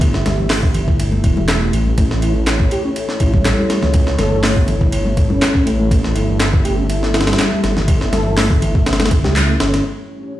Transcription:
Already playing: G1 A3 E4 G4 E5
0.01 kick, ride
0.14 snare
0.26 G1, snare, ride, high conga
0.39 low conga
0.50 snare, clap, open hi-hat
0.63 kick
0.74 ride, low conga
0.88 kick
1.00 ride
1.12 high conga
1.24 E1, kick, ride
1.37 high conga
1.48 snare, clap, ride
1.62 E1
1.73 A1, ride
1.87 high conga
1.98 A1 A3 A4 C#5, kick, ride
2.11 snare
2.22 E4, ride
2.36 low conga
2.47 snare, clap, ride
2.60 kick
2.71 G4, ride
2.85 C#4
2.96 ride
3.09 snare
3.20 A1 E4, kick, ride
3.34 G3, kick
3.45 snare, clap, ride
3.59 high conga
3.70 snare, ride
3.82 C#2, snare, high conga, low conga
3.94 kick, ride
4.07 snare
4.19 G1 A4, snare, ride, high conga
4.32 low conga
4.44 A3, snare, clap, open hi-hat
4.57 kick
4.68 ride, low conga
4.81 kick
4.92 ride
5.06 A3, high conga
5.17 kick, ride
5.30 C#4, high conga
5.42 snare, clap, ride
5.55 kick
5.66 A1 A3, ride
5.79 A3, high conga
5.91 A3 E5, kick, ride
6.04 snare
6.15 G1 E4, ride
6.28 low conga
6.40 snare, clap, ride
6.53 kick
6.65 G4, ride
6.78 C#4
6.90 ride
7.03 snare
7.14 E4, snare, ride
7.21 snare, ride
7.27 G3, snare, ride
7.33 snare, ride
7.39 snare, clap, ride
7.52 high conga
7.63 G1, snare, ride
7.77 snare, high conga, low conga
7.88 kick, ride
8.01 snare
8.13 G1 A4, snare, ride, high conga
8.26 low conga
8.37 A3, snare, clap, open hi-hat
8.51 kick
8.62 ride, low conga
8.75 kick
8.86 snare, ride
8.93 snare, ride
9.00 A3, snare, ride, high conga
9.06 snare, ride
9.11 kick, ride
9.24 C#2 G4, snare, high conga
9.36 G3, clap, ride
9.49 A3
9.60 G1 C#4, snare, ride
9.73 C#4, snare, ride, high conga
9.85 A3 E4 G4 C#5
9.98 shaker
10.23 shaker
10.34 shaker

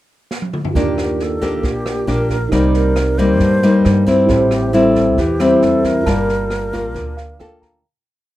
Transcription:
0.31 snare
0.42 high tom
0.54 mid tom
0.65 floor tom
0.71 F4 G4
0.75 D#2 D#3 A#3 D4 G4 D5, kick, snare
0.98 cross-stick, snare
1.20 A4, snare
1.41 A#3 D4 G4, kick, snare
1.63 A#1 A#2 G4, kick, snare
1.86 cross-stick, snare
2.07 A#1 A#3 D4 G4 A#4, snare
2.30 kick, snare
2.49 C2 C3 G3 A#3 D#4 G4 A#4, kick, cross-stick, snare
2.53 D#4 A#4 D5
2.74 A#4, snare
2.96 cross-stick, snare
3.18 G3 A#3 D#4 C5, kick, snare
3.40 G2, kick, snare
3.62 G3 A#3 D#4, snare
3.85 G2, cross-stick, snare
4.06 G3 C4 E4, kick, snare
4.26 A1 A2 E4 G4 A4, kick, snare
4.31 G4 C5
4.51 cross-stick, snare
4.73 G3 C4 E4 A4, snare
4.95 kick, snare
5.18 E2 E3 G4, kick, snare
5.40 G3 C4 E4, cross-stick, snare
5.62 E2 A4, snare
5.84 A#4, kick, snare
6.03 G1 G3 A#3 F4 A5, kick, cross-stick, snare
6.10 D5
6.29 snare
6.50 cross-stick, snare
6.73 A#3 F4, kick, snare
6.94 D2 D3, kick, snare
7.17 F5, snare
7.40 D2 A#3 F4 A4 G5, cross-stick, snare
7.62 A#5, kick, snare

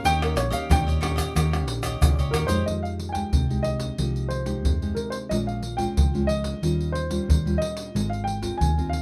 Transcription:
Already playing: A#3 C#4 G4
0.03 D#2 D#3 D#4 G4 C#5 D#5 G5, pandeiro, shaker, surdo
0.22 G4 A#4 C#5 D#5, pandeiro, tamborim, shaker
0.35 A#1 C#5, muted cavaquinho stroke, pandeiro, tamborim, shaker
0.50 A#3 C#4 G4 C#5 D#5 F5, pandeiro, shaker, surdo
0.69 D#2 A#2 D#4 G4 C#5 D#5 G5, pandeiro, tamborim, shaker, surdo
0.87 G4 C#5 D#5, pandeiro, shaker
1.01 A#3 C#4 D#4 G4 C#5 D#5, pandeiro, tamborim, surdo
1.16 G4 C#5 D#5, pandeiro, tamborim, shaker, surdo
1.35 D#2 D#3 D#4 G4 C#5 D#5, pandeiro, tamborim, shaker, surdo
1.52 A#3 C#4 G4, pandeiro, tamborim, shaker
1.67 A#1, muted cavaquinho stroke, pandeiro
1.83 G4 C#5 D#5, pandeiro, tamborim, shaker, surdo
2.01 C2 A#2 A#3 C#4 G4, pandeiro, tamborim, shaker, surdo
2.19 C#2 G4 C#5 D#5, pandeiro, shaker
2.31 D#2 D#4 G4 A#4, pandeiro, tamborim, shaker
2.35 C#5 D#5
2.47 F2 G#3 D#4 G4 C5 C#5 D#5, pandeiro, shaker, surdo
2.66 F2 F3 D#5, pandeiro, surdo
2.83 F5, pandeiro
3.00 pandeiro
3.09 G5 G#5
3.15 G#3 D#4 G4, pandeiro, surdo
3.33 C2 C3, pandeiro, surdo
3.50 G#3 D#4 G4, pandeiro, surdo
3.63 D#5, pandeiro
3.80 pandeiro, surdo
3.98 C2 F3 G#3 D#4 G4, pandeiro, surdo
4.16 pandeiro
4.29 C5, pandeiro
4.45 G#3 D#4 G4, pandeiro, surdo
4.64 F2 C3, pandeiro, surdo
4.82 G#3 D#4 G4, pandeiro
4.95 A#4, pandeiro
5.10 C5, pandeiro
5.29 A#1 A#2 G#3 C#4 F4 D#5, pandeiro, surdo
5.47 F5, pandeiro
5.63 pandeiro
5.77 G#3 C#4 F4 G5, pandeiro, surdo
5.96 C#2 F3, pandeiro, surdo
6.14 G#3 C#4 F4, pandeiro, surdo
6.27 D#5, pandeiro
6.44 pandeiro, surdo
6.62 D#2 D#3 G3 C#4 F4, pandeiro, surdo
6.81 pandeiro
6.92 C5, pandeiro
7.09 G3 C#4 F4, pandeiro, surdo
7.28 D#2 A#2, pandeiro, surdo
7.45 G3 C#4 F4, pandeiro
7.58 D#5, pandeiro
7.77 pandeiro
7.94 G#1 G#3 C4 F4 A#4, pandeiro, surdo
8.10 F5, pandeiro
8.24 G5, pandeiro
8.42 C4 F4 A#4, pandeiro, surdo
8.58 D#2 D#3 G#5, pandeiro, surdo
8.78 C4 F4 A#4, pandeiro, surdo
8.89 F5, pandeiro

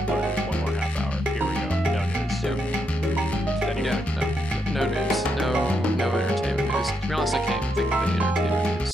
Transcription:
Already playing: G#1
0.07 F#3 A#3 C4 F4 G#4 D#5 F5 G#5, cowbell, high conga, long guiro
0.22 F#4 C5 D#5 F#5, high conga, low agogo
0.36 cowbell, high conga, low agogo, short guiro, claves
0.51 D#2 F#3 A#3 C4 F4, cowbell, short guiro
0.67 cowbell, high conga, low agogo, long guiro
0.82 high conga, low agogo, claves
0.96 C#2, cowbell, high conga, short guiro
1.11 high conga, short guiro
1.26 cowbell, low agogo, long guiro, claves
1.40 D#3 F3 C4 A#5, high conga
1.55 G5, cowbell, high conga, low agogo, short guiro
1.70 F2 E5, cowbell, short guiro
1.85 F5, cowbell, high conga, low conga, low agogo, long guiro, claves
2.00 high conga, low conga, low agogo
2.14 A#1, cowbell, high conga, low timbale, low agogo, short guiro, claves
2.29 high conga, low agogo, short guiro
2.44 C#3 G#3 C4, cowbell, long guiro
2.59 low agogo
2.73 cowbell, high conga, low agogo, short guiro, claves
2.88 D#2, cowbell, short guiro
3.02 E3 G3 C#4, cowbell, high conga, low agogo, long guiro
3.17 A#5, high conga, low agogo, claves
3.32 G#1 G5, cowbell, high conga, short guiro
3.47 D#5, high conga, short guiro
3.61 F5, cowbell, low agogo, long guiro, claves
3.75 G3 A#3 C4, high conga
3.92 cowbell, high conga, low agogo, short guiro
4.06 D#2, cowbell, short guiro
4.21 cowbell, high conga, low conga, low agogo, long guiro, claves
4.37 high conga, low conga, low agogo
4.51 G#1, cowbell, high conga, low agogo, short guiro, claves
4.66 high conga, low agogo, short guiro
4.79 G3 A#3 C4 F4 F5, cowbell, high conga, long guiro
4.95 G4 C5 D#5 G5, high conga, low agogo
5.09 G#4 C5 D#5 G#5, cowbell, high bongo, high conga, high timbale, low agogo, short guiro, claves
5.24 C#2, cowbell, high bongo, high timbale, short guiro
5.39 F3 B3 D4, cowbell, high bongo, high conga, high timbale, low agogo, long guiro
5.54 C#5 F5 G#5 C#6, high conga, low timbale, low agogo, claves
5.69 F#2, cowbell, low bongo, high conga, short guiro
5.84 low bongo, high conga, low timbale, short guiro
5.99 F4 A#4 C#5 F5, cowbell, high conga, low agogo, long guiro, claves
6.13 G#3 A#3 F4 F#4 A#4 C#5 F#5, high conga
6.28 G#4 C#5 F5 G#5, cowbell, high conga, low agogo, short guiro
6.43 C#2, cowbell, short guiro
6.58 cowbell, high conga, low conga, low agogo, long guiro, claves
6.70 G#3 A#3 C6, low agogo
6.74 F4 C#5 G#5 A#5 C#6, high conga
6.87 G1, cowbell, high conga, low agogo, short guiro, claves
7.02 high conga, low agogo, short guiro
7.17 A3 A#3 C4 F4 A4 D5 F5 A5, cowbell, high conga, long guiro
7.32 A#4 F5 G5 A#5, high conga, low agogo
7.47 C5 G5 A5 C6, cowbell, high conga, low agogo, short guiro, claves
7.62 C2, cowbell, short guiro
7.76 G#3 A#3 E4, cowbell, high conga, low agogo, long guiro
7.91 E5 A#5 C6 E6, high conga, low agogo, claves
8.05 F2, cowbell, high conga, short guiro
8.20 C5 G5 G#5 C6, high conga, short guiro
8.35 G3 G#3 A#3 D#4 G#4 D#5 F5 G#5, cowbell, high conga, low agogo, long guiro, claves
8.51 G#4 D#5 F5 G#5, high conga
8.65 cowbell, high conga, low agogo, short guiro
8.80 C2, cowbell, short guiro

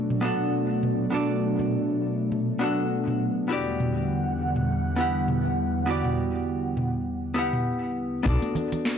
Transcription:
Already playing: B2 F#3 A3 B3 D4 F#4 A4 D5
0.10 mid tom
0.21 B3 D4 F#4 A4
0.26 F#5
0.83 mid tom
1.10 B3 D4 F#4 A4
1.15 D5
1.59 mid tom
2.32 mid tom
2.59 B3 D4 F#4 A4
2.63 F#5
3.08 mid tom
3.48 E2 D3 G3 B3 E4 F#4 G4 F#5
3.52 D5
3.80 mid tom
4.56 mid tom
4.96 B3 E4 G4
5.01 F#5
5.28 mid tom
5.86 B3 E4 F#4 G4
5.90 D5
6.04 mid tom
6.77 mid tom
7.34 B3 E4 G4
7.39 F#5
7.53 mid tom
8.23 B1 B3 D4 F#4 A4, kick, cabasa
8.28 D5
8.42 closed hi-hat, high conga, cabasa
8.55 muted conga, low conga, cabasa
8.72 closed hi-hat, low conga, cabasa
8.85 snare, cabasa

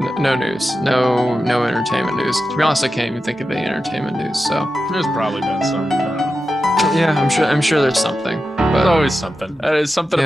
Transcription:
Already playing: D3 B3 A5
0.02 G4 B5
0.16 G3 G5
0.31 C#3 A5
0.46 A3
0.60 E4
0.69 G5
0.74 G3
0.88 C#3 E5
1.03 A3 G5
1.17 E4 F#5
1.27 E5
1.32 G3
1.46 D3 F#5
1.62 D4
1.75 F#4 A5
1.90 A3 C#6
2.04 G3 B5
2.11 C#6
2.18 D4 B5
2.28 C#6
2.33 G4 B5
2.49 B3
2.62 A3 E5
2.79 D4
2.94 E4
3.09 A3
3.24 A3
3.40 C#4
3.55 A4 F#5
3.66 E5
3.71 A3
3.85 D3 F#5
4.00 D4
4.14 F#4 G5
4.31 A3
4.45 D3 A5
4.60 D4 C#6
4.75 G4 B5
4.89 G3
5.03 C#3 A5
5.17 G3
5.33 E4
5.42 G5
5.47 C#4
5.61 C#3 E5
5.77 G3
5.91 E4 F#5
5.99 E5
6.06 C#4
6.19 D3 F#5
6.35 D4
6.48 A4 G5
6.63 F#3 B5
6.77 G3 A5
6.92 E4
7.07 G4
7.16 G5
7.21 B3
7.36 A3 F#5
7.51 E4
7.67 G4
7.76 E5
7.81 A3
7.96 A3 C#5
8.12 E4
8.28 G4
8.44 A3
8.58 D2 A2 F#3 A3 D4 F#4 D5

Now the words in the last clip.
no, news, no, no entertainment news. To be honest, I can't even think of any entertainment news. So there's probably been some. I don't know. yeah, I'm sure, I'm sure there's something. There's But always something. Uh, it's something Yeah.